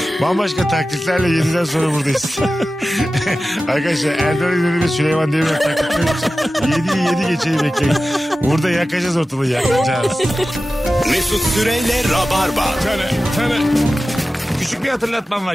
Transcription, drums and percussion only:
0.58 riq, darbuka dum, frame drum
0.88 riq, darbuka ka
1.18 riq, frame drum, darbuka dum
1.49 riq, darbuka tek, frame drum
1.78 riq, darbuka tek, frame drum
1.93 riq, darbuka ka
2.09 riq, darbuka tek
2.23 riq, darbuka ka
2.38 riq, darbuka dum, frame drum
2.69 darbuka ka
2.99 riq, darbuka dum, frame drum
3.29 riq, darbuka tek, frame drum
3.60 riq, darbuka tek, frame drum
4.20 riq, frame drum, darbuka dum
4.51 riq
4.81 riq, darbuka dum, frame drum
5.11 riq, darbuka tek, frame drum
5.42 riq, darbuka tek, frame drum
6.02 riq, darbuka dum, frame drum
6.32 riq, darbuka ka
6.62 riq, frame drum, darbuka dum
6.92 riq, darbuka tek, frame drum
7.22 riq, darbuka tek, frame drum
7.83 riq, frame drum, darbuka dum
8.13 darbuka ka
8.43 riq, frame drum, darbuka dum
8.73 riq, darbuka tek, frame drum
9.04 riq, darbuka tek, frame drum
9.64 riq, darbuka dum, frame drum
9.94 darbuka ka
10.24 riq, darbuka dum, frame drum
10.55 riq, darbuka tek, frame drum
10.85 riq, darbuka tek, frame drum
11.45 riq, frame drum, darbuka dum
12.05 riq, frame drum, darbuka dum
12.35 riq, darbuka tek, frame drum
12.65 riq, darbuka tek, frame drum
13.25 riq, frame drum, darbuka dum
13.85 riq, frame drum, darbuka dum
14.16 riq, darbuka tek, frame drum

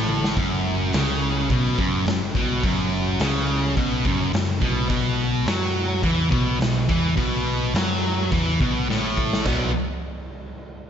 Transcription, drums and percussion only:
0.09 high tom
0.24 snare
0.37 kick, open hi-hat
0.93 snare, open hi-hat
1.50 kick, open hi-hat
1.79 kick
2.06 snare, open hi-hat
2.35 kick
2.64 kick, open hi-hat
3.19 snare, open hi-hat
3.77 kick, open hi-hat
4.05 kick
4.33 snare, open hi-hat
4.62 kick
4.90 kick, open hi-hat
5.46 snare, open hi-hat
6.03 kick, open hi-hat
6.32 kick
6.60 snare, open hi-hat
6.89 kick
7.18 kick, open hi-hat
7.74 snare, open hi-hat
8.32 kick, open hi-hat
8.61 kick
8.91 snare
9.17 kick
9.33 snare
9.46 kick, floor tom, crash

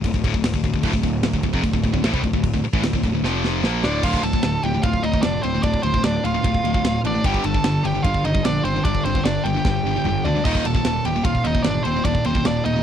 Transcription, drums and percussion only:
0.04 kick, crash
0.14 kick
0.24 kick, crash
0.34 kick
0.44 snare, crash
0.54 kick
0.64 kick, crash
0.74 kick
0.83 kick, crash
0.93 kick
1.03 kick, crash
1.23 snare, crash
1.33 kick
1.43 kick, crash
1.54 kick
1.64 kick, crash
1.73 kick
1.84 kick, crash
1.94 kick
2.04 snare, crash
2.14 kick
2.24 kick, crash
2.33 kick
2.44 kick, crash
2.54 kick
2.64 crash
2.73 kick
2.84 snare, crash
2.93 kick
3.04 kick, crash
3.24 snare
3.44 snare
3.64 snare
3.84 snare
4.03 kick, crash
4.13 kick
4.23 ride
4.33 kick
4.43 snare, ride
4.63 ride
4.83 kick, ride
4.93 kick
5.04 ride
5.14 kick
5.23 snare, ride
5.43 ride
5.63 kick, ride
5.74 kick
5.83 ride
5.94 kick
6.04 snare, ride
6.25 ride
6.44 kick, ride
6.54 kick
6.65 ride
6.74 kick
6.85 snare, ride
7.05 ride
7.24 kick, ride
7.34 kick
7.44 ride
7.54 kick
7.64 snare, ride
7.85 ride
8.05 kick, ride
8.14 kick
8.25 ride
8.35 kick
8.45 snare, ride
8.65 ride
8.85 kick, ride
8.95 kick
9.05 ride
9.15 kick
9.25 snare, ride
9.46 ride
9.65 kick, snare
10.05 mid tom
10.25 floor tom
10.45 kick, crash
10.55 kick
10.65 ride
10.75 kick
10.85 snare, ride
11.05 ride
11.24 kick, ride
11.35 kick
11.45 ride
11.55 kick
11.64 snare, ride
11.85 ride
12.05 kick, ride
12.15 kick
12.25 ride
12.35 kick
12.45 snare, ride
12.66 ride

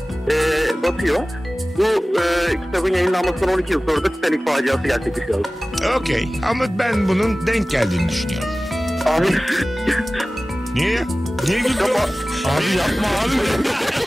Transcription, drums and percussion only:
0.10 kick, cabasa
0.27 darbuka ka, darbuka dum
0.40 darbuka tek, cabasa
0.57 darbuka ka, cabasa
0.69 snare, cabasa
0.86 darbuka ka, darbuka tek, claves
0.99 kick, cabasa
1.17 darbuka ka, cabasa
1.29 cabasa
1.59 cabasa
1.75 kick, darbuka ka, cabasa
1.89 cabasa
2.18 kick, snare, cabasa
2.36 cabasa
2.47 kick, cabasa
2.64 darbuka ka
2.78 darbuka tek, cabasa
2.95 cabasa
3.07 snare, cabasa
3.23 darbuka ka, darbuka tek, claves
3.37 kick, cabasa
3.53 darbuka ka, cabasa
3.67 cabasa
3.96 kick, cabasa
4.14 cabasa
4.26 cabasa
4.55 snare, cabasa, claves
4.72 darbuka ka, darbuka dum, cabasa
4.85 kick, cabasa
5.01 darbuka ka, darbuka dum, cabasa
5.14 darbuka tek, cabasa
5.31 darbuka ka, cabasa
5.44 snare, cabasa
5.61 darbuka ka, darbuka tek, cabasa, claves
5.74 kick, darbuka tek, cabasa
5.91 darbuka ka, cabasa
6.04 high tom, cabasa
6.21 high tom
6.34 high tom, cabasa, claves
6.50 kick, mid tom, darbuka ka, cabasa
6.63 mid tom, cabasa
6.81 cabasa
6.93 kick, snare, mid tom, cabasa
7.10 mid tom, cabasa
7.23 kick, closed hi-hat, cabasa
7.40 cabasa
7.53 cabasa
7.70 closed hi-hat, cabasa
7.82 snare, closed hi-hat, cabasa
7.99 cabasa, claves
8.12 kick, cabasa
8.29 closed hi-hat, cabasa
8.41 closed hi-hat, cabasa
8.71 kick, cabasa
8.88 closed hi-hat, cabasa
9.01 snare, closed hi-hat, cabasa
9.31 cabasa, claves
9.48 closed hi-hat, cabasa
9.60 kick, closed hi-hat, cabasa
9.78 cabasa
9.91 cabasa
10.07 closed hi-hat, cabasa
10.20 snare, closed hi-hat, cabasa
10.37 cabasa, claves
10.49 kick, cabasa
10.66 closed hi-hat, cabasa
10.79 closed hi-hat, cabasa
11.09 cabasa
11.26 kick, closed hi-hat, cabasa
11.39 snare, closed hi-hat, cabasa
11.68 kick, cabasa
11.85 closed hi-hat, cabasa
11.98 kick, closed hi-hat, cabasa
12.16 cabasa
12.28 cabasa
12.45 closed hi-hat, cabasa
12.57 snare, closed hi-hat, cabasa
12.74 cabasa, claves
12.87 kick, cabasa
13.04 closed hi-hat, cabasa
13.17 closed hi-hat, cabasa
13.47 kick, cabasa

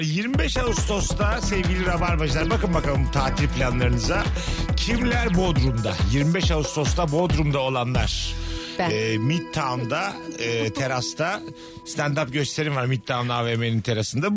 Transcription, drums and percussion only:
0.34 kick, closed hi-hat, high bongo
0.45 closed hi-hat
0.56 open hi-hat, high bongo
0.67 closed hi-hat
0.77 kick, clap, closed hi-hat
0.88 open hi-hat, high bongo
0.99 open hi-hat
1.10 closed hi-hat, high bongo
1.21 kick, closed hi-hat
1.32 closed hi-hat, high bongo
1.43 open hi-hat
1.54 closed hi-hat
1.64 kick, clap, closed hi-hat, high bongo
1.75 closed hi-hat
1.86 open hi-hat, high bongo
1.97 closed hi-hat
2.08 kick, closed hi-hat, high bongo
2.19 closed hi-hat
2.30 open hi-hat
2.41 closed hi-hat, high bongo
2.51 kick, clap, closed hi-hat
2.62 closed hi-hat, high bongo
2.73 open hi-hat
2.84 closed hi-hat, high bongo
2.95 kick, closed hi-hat
3.06 closed hi-hat
3.17 open hi-hat, high bongo
3.27 closed hi-hat
3.38 kick, clap, closed hi-hat, high bongo
3.49 closed hi-hat
3.60 open hi-hat, high bongo
3.71 closed hi-hat
3.82 kick, closed hi-hat
3.93 closed hi-hat, high bongo
4.04 open hi-hat
4.14 closed hi-hat, high bongo
4.25 kick, clap, closed hi-hat
4.36 open hi-hat, high bongo
4.47 open hi-hat
4.58 closed hi-hat
4.69 kick, closed hi-hat, high bongo
4.80 closed hi-hat
4.91 open hi-hat, high bongo
5.01 closed hi-hat
5.12 kick, clap, closed hi-hat, high bongo
5.23 closed hi-hat
5.34 open hi-hat
5.45 closed hi-hat, high bongo
5.56 kick, closed hi-hat
5.67 closed hi-hat, high bongo
5.77 open hi-hat
5.88 closed hi-hat, high bongo
5.99 kick, clap, closed hi-hat
6.10 open hi-hat
6.21 open hi-hat, high bongo
6.32 closed hi-hat
6.43 kick, closed hi-hat, high bongo
6.54 closed hi-hat
6.64 open hi-hat, high bongo
6.75 closed hi-hat
6.86 kick, clap, closed hi-hat
6.97 closed hi-hat, high bongo
7.08 open hi-hat
7.19 closed hi-hat, high bongo
7.30 kick, snare
7.95 kick, crash

